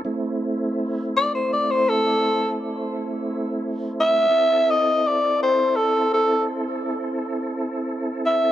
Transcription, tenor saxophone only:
X:1
M:12/8
L:1/16
Q:3/8=56
K:Am
V:1 name="Tenor saxophone"
z6 d c d c A4 z8 e2- | e2 ^d2 =d2 c2 A2 A2 z8 z2 e2 |]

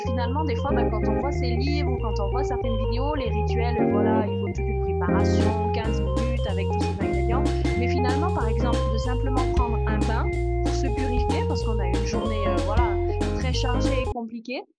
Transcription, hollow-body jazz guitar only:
X:1
M:4/4
L:1/8
Q:"Swing" 1/4=187
K:Fm
V:1 name="Hollow-body jazz guitar" clef=bass
z8 | z8 | z8 | z8 |
z4 [E,A,C] z3 | z3 [E,A,C] z [E,A,C] z2 | z4 z [E,A,C] z2 | z4 z [E,A,C] z2 |
z8 | z3 [A,DF] z [A,DF] z2 | z2 [E,A,C] z2 [E,A,C] z2 |]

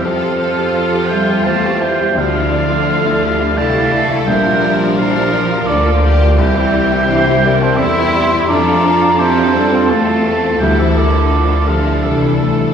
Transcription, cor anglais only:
X:1
M:3/4
L:1/16
Q:1/4=85
K:F
V:1 name="Cor anglais"
f6 g2 a2 g2 | f8 a4 | g3 z f4 d2 z2 | g6- g c e4 |
d4 c4 a4 | g e d4 f2 e4 |]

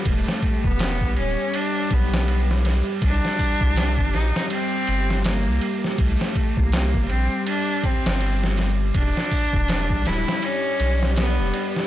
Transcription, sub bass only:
X:1
M:4/4
L:1/16
Q:"Swing 16ths" 1/4=81
K:Em
V:1 name="Sub bass" clef=bass
E,,, z2 E,,,2 B,,, D,,, z3 B,,,4- B,,, z | C,, z2 C,,2 G,,, ^A,,, z3 G,,,3 C,, z2 | C,, z2 C,,2 G,,, ^A,,, z4 G,,,4- G,,, | E,,, z2 E,,,2 B,,, D,,, z3 B,,,3 E,,, z2 |]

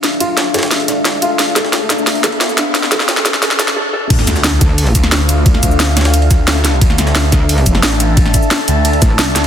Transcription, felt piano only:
X:1
M:4/4
L:1/8
Q:1/4=177
K:Dm
V:1 name="Felt piano"
z F z A z D z F | z A z D z A z D | z A z A A A A A | z8 |
z8 | z8 | z8 |]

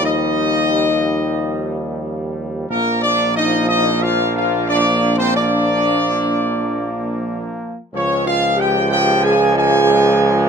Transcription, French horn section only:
X:1
M:4/4
L:1/16
Q:1/4=92
K:Bbmix
V:1 name="French horn section"
E12- E2 z2 | B,2 D2 E2 E2 F2 F2 D3 C | D12- D2 z2 | _D2 F2 G2 G2 A2 A6 |]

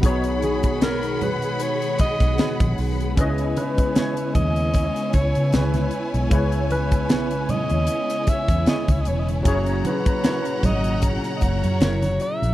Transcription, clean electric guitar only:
X:1
M:4/4
L:1/8
Q:"Swing 16ths" 1/4=76
K:C#dor
V:1 name="Clean electric guitar"
z2 [B,DGB] z3 [B,DGB] z | z2 [B,EGc] z3 [B,EGc] z | z2 [B,EGc] z3 [B,EGc] z | z2 [CEAc] z3 [CEAc] z |]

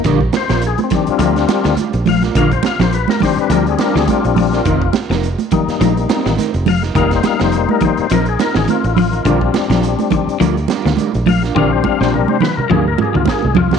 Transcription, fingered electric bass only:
X:1
M:4/4
L:1/16
Q:"Swing 16ths" 1/4=104
K:Bb
V:1 name="Fingered electric bass" clef=bass
B,,,2 z B,,,2 z3 D,,2 z D,, z B,,,3 | B,,,2 z B,,,2 z3 D,,2 z D,, z B,,,3 | F,,,2 z F,,,2 z3 B,,,2 z A,,, z F,,,3 | F,,,2 z F,,,2 z3 B,,,2 z A,,, z A,,,3 |
B,,,2 z B,,,2 z3 D,,2 z D,, z B,,,3 | B,,,2 z B,,,2 z3 D,,2 z D,, z C,,3 |]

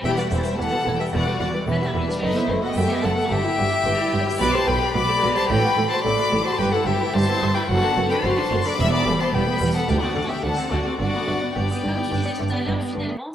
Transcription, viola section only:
X:1
M:4/4
L:1/16
Q:1/4=110
K:G
V:1 name="Viola section"
E, G, E, G, E, G, E, G, E, G, E, G, E, G, E, G, | A, B, A, B, A, B, A, B, G E G E G E G E | B G B G B G B G A F A F A F A F | G E G E G E G E F D F D F D F D |
G, B, G, B, G, B, G, B, D B, D B, D C D C | D B, D B, D B, D B, D B, D B, D B, D B, |]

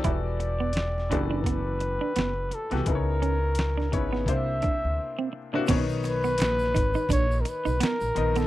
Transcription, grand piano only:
X:1
M:4/4
L:1/16
Q:"Swing 16ths" 1/4=85
K:Bm
V:1 name="Grand piano"
[E,B,FGAd]4- [E,B,FGAd] z [E,B,FGAd]6- [E,B,FGAd] z2 [E,B,FGAB] | [C,B,^DEBc]4- [C,B,DEBc] z [C,B,DEc]2 [=C,_B,=DE=c]6 z [C,B,DEF] | [^D,B,C^DBc]6- [D,B,CDBc] z6 z [D,B,D^A^d]2 |]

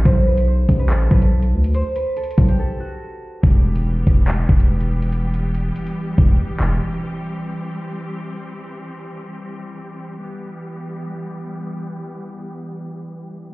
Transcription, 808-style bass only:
X:1
M:4/4
L:1/16
Q:1/4=142
K:Em
V:1 name="808-style bass" clef=bass
B,,,6 A,,,4 B,,,4 D,,2- | D,, z4 z B,,,2 z8 | E,,,6 E,,,4 E,,,6- | E,,,6 z4 E,,,2 z2 E,,,2 |
z16 | z16 | z16 | z16 |]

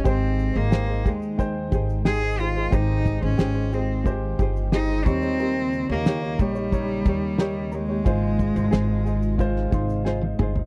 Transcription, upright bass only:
X:1
M:4/4
L:1/16
Q:1/4=90
K:Ab
V:1 name="Upright bass" clef=bass
A,,,3 A,,,3 E,,4 A,,,6 | A,,,3 A,,, A,,,6 G,,,4 E,,2- | E,,3 E,,3 B,,,4 E,,6 | A,,,3 A,,, A,,,6 A,,,4 G,,,2 |]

